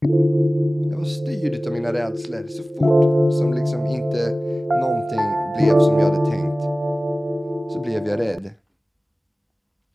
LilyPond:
\new Staff \with { instrumentName = "FM electric piano" } { \time 6/8 \key d \minor \tempo 4. = 43 << { r2. | r2 f''8 a''8 | r2. | } \\ { <d e' f' a' c''>2. | <d f' a' c'' e''>2. | <d e' f' a' d''>2. | } >> }